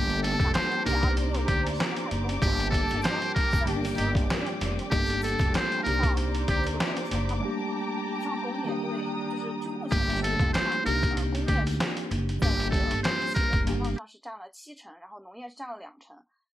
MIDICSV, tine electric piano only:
0, 0, Header, 1, 2, 480
1, 0, Start_track
1, 0, Key_signature, -2, "minor"
1, 0, Tempo, 625000
1, 1857, Time_signature, 4, 2, 24, 8
1, 10745, End_track
2, 0, Start_track
2, 0, Title_t, "Tine electric piano"
2, 0, Program_c, 0, 4
2, 0, Note_on_c, 0, 55, 63
2, 0, Note_on_c, 0, 57, 64
2, 0, Note_on_c, 0, 58, 66
2, 0, Note_on_c, 0, 62, 65
2, 0, Note_on_c, 0, 67, 75
2, 91, Control_c, 0, 64, 127
2, 636, Note_on_c, 0, 63, 62
2, 638, Note_off_c, 0, 58, 0
2, 647, Note_on_c, 0, 58, 63
2, 652, Note_off_c, 0, 55, 0
2, 654, Note_off_c, 0, 57, 0
2, 657, Note_on_c, 0, 60, 60
2, 658, Note_off_c, 0, 62, 0
2, 662, Note_off_c, 0, 67, 0
2, 666, Control_c, 0, 64, 0
2, 667, Note_on_c, 0, 62, 64
2, 678, Note_on_c, 0, 67, 78
2, 808, Control_c, 0, 64, 127
2, 1822, Note_off_c, 0, 63, 0
2, 1828, Note_off_c, 0, 58, 0
2, 1833, Note_off_c, 0, 60, 0
2, 1838, Note_off_c, 0, 62, 0
2, 1840, Note_on_c, 0, 55, 70
2, 1843, Note_off_c, 0, 67, 0
2, 1861, Note_on_c, 0, 58, 65
2, 1868, Control_c, 0, 64, 0
2, 1872, Note_on_c, 0, 62, 64
2, 1882, Note_on_c, 0, 67, 74
2, 2004, Control_c, 0, 64, 127
2, 2789, Note_off_c, 0, 55, 0
2, 2792, Note_on_c, 0, 51, 66
2, 2800, Note_off_c, 0, 58, 0
2, 2802, Note_on_c, 0, 55, 60
2, 2805, Note_off_c, 0, 62, 0
2, 2810, Note_off_c, 0, 67, 0
2, 2813, Note_on_c, 0, 58, 64
2, 2823, Note_on_c, 0, 62, 57
2, 2826, Control_c, 0, 64, 0
2, 2833, Note_on_c, 0, 67, 75
2, 2952, Control_c, 0, 64, 127
2, 3745, Note_off_c, 0, 51, 0
2, 3750, Note_off_c, 0, 55, 0
2, 3755, Note_off_c, 0, 58, 0
2, 3761, Note_off_c, 0, 62, 0
2, 3766, Note_off_c, 0, 67, 0
2, 3766, Note_on_c, 0, 55, 66
2, 3771, Note_on_c, 0, 57, 65
2, 3776, Note_on_c, 0, 58, 65
2, 3782, Note_on_c, 0, 62, 66
2, 3786, Control_c, 0, 64, 0
2, 3786, Note_on_c, 0, 67, 76
2, 3932, Control_c, 0, 64, 127
2, 4475, Note_on_c, 0, 63, 62
2, 4477, Note_off_c, 0, 58, 0
2, 4486, Note_on_c, 0, 58, 60
2, 4491, Note_off_c, 0, 55, 0
2, 4494, Note_off_c, 0, 57, 0
2, 4496, Note_on_c, 0, 60, 64
2, 4497, Note_off_c, 0, 62, 0
2, 4502, Note_off_c, 0, 67, 0
2, 4506, Control_c, 0, 64, 0
2, 4506, Note_on_c, 0, 62, 65
2, 4517, Note_on_c, 0, 67, 77
2, 4637, Control_c, 0, 64, 127
2, 5662, Note_off_c, 0, 63, 0
2, 5667, Note_off_c, 0, 58, 0
2, 5672, Note_off_c, 0, 60, 0
2, 5678, Note_off_c, 0, 62, 0
2, 5679, Note_on_c, 0, 55, 74
2, 5683, Note_off_c, 0, 67, 0
2, 5690, Note_on_c, 0, 57, 66
2, 5700, Note_on_c, 0, 58, 62
2, 5706, Control_c, 0, 64, 0
2, 5711, Note_on_c, 0, 62, 64
2, 5721, Note_on_c, 0, 67, 74
2, 5846, Control_c, 0, 64, 127
2, 6628, Note_off_c, 0, 55, 0
2, 6631, Note_on_c, 0, 51, 67
2, 6634, Note_off_c, 0, 57, 0
2, 6639, Note_off_c, 0, 58, 0
2, 6641, Note_on_c, 0, 55, 61
2, 6645, Note_off_c, 0, 62, 0
2, 6650, Note_off_c, 0, 67, 0
2, 6652, Note_on_c, 0, 58, 64
2, 6662, Note_on_c, 0, 62, 58
2, 6667, Control_c, 0, 64, 0
2, 6673, Note_on_c, 0, 67, 72
2, 6801, Control_c, 0, 64, 127
2, 7585, Note_off_c, 0, 51, 0
2, 7590, Note_off_c, 0, 55, 0
2, 7595, Note_off_c, 0, 58, 0
2, 7600, Note_off_c, 0, 62, 0
2, 7606, Note_off_c, 0, 67, 0
2, 7606, Note_on_c, 0, 55, 66
2, 7612, Note_on_c, 0, 57, 64
2, 7617, Note_on_c, 0, 58, 66
2, 7622, Note_on_c, 0, 62, 65
2, 7628, Control_c, 0, 64, 0
2, 7628, Note_on_c, 0, 67, 76
2, 7772, Control_c, 0, 64, 127
2, 8316, Note_on_c, 0, 63, 61
2, 8317, Note_off_c, 0, 58, 0
2, 8326, Note_on_c, 0, 58, 63
2, 8332, Note_off_c, 0, 55, 0
2, 8334, Note_off_c, 0, 57, 0
2, 8337, Note_on_c, 0, 60, 64
2, 8339, Note_off_c, 0, 62, 0
2, 8342, Note_off_c, 0, 67, 0
2, 8346, Control_c, 0, 64, 0
2, 8347, Note_on_c, 0, 62, 64
2, 8357, Note_on_c, 0, 67, 78
2, 8502, Control_c, 0, 64, 127
2, 9502, Note_off_c, 0, 63, 0
2, 9507, Note_off_c, 0, 58, 0
2, 9513, Note_off_c, 0, 60, 0
2, 9518, Note_off_c, 0, 62, 0
2, 9520, Note_on_c, 0, 55, 69
2, 9523, Note_off_c, 0, 67, 0
2, 9541, Note_on_c, 0, 58, 67
2, 9545, Control_c, 0, 64, 0
2, 9551, Note_on_c, 0, 62, 64
2, 9562, Note_on_c, 0, 67, 74
2, 9687, Control_c, 0, 64, 127
2, 10469, Note_off_c, 0, 55, 0
2, 10472, Note_on_c, 0, 51, 68
2, 10480, Note_off_c, 0, 58, 0
2, 10483, Note_on_c, 0, 55, 60
2, 10485, Note_off_c, 0, 62, 0
2, 10490, Note_off_c, 0, 67, 0
2, 10493, Note_on_c, 0, 58, 65
2, 10504, Note_on_c, 0, 62, 61
2, 10509, Control_c, 0, 64, 0
2, 10514, Note_on_c, 0, 67, 75
2, 10661, Control_c, 0, 64, 127
2, 10745, Note_off_c, 0, 51, 0
2, 10745, Note_off_c, 0, 55, 0
2, 10745, Note_off_c, 0, 58, 0
2, 10745, Note_off_c, 0, 62, 0
2, 10745, Note_off_c, 0, 67, 0
2, 10745, End_track
0, 0, End_of_file